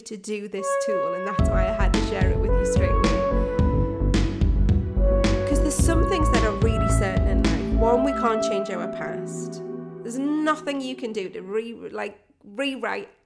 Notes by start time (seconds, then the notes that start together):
0.56 C#5
0.84 C#5
1.39 F#1 F#3 C#4 E4 A4 E5, kick
1.53 F#1
1.80 F#1
1.94 F#1 A4, snare
2.21 F#1, kick
2.35 F#1
2.49 F#1 B4
2.76 F#1 C#5, kick
2.90 F#1
3.04 F#1 C#5, snare
3.31 F#1 B4
3.59 G1 G3 F#4 B4, kick
3.73 G1
4.00 G1
4.14 G1, snare
4.41 G1, kick
4.55 G1
4.69 G1, kick
4.97 G1 C#5
5.10 G1
5.24 G1, snare
5.52 G1
5.79 A1 A3 C#4 G4 C#5, kick
5.93 A1
6.21 A1
6.34 A1, snare
6.62 A1 E5, kick
6.75 A1
6.89 A1
7.17 A1, kick
7.30 A1
7.44 A1, snare
7.72 A1 E5
7.99 E3 B3 F#4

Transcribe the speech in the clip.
to do this tool. And that's why I had to share it with you straight away. Because there's some things that are really certain in life. One, we can't change our past. There's nothing you can do to re like rewrite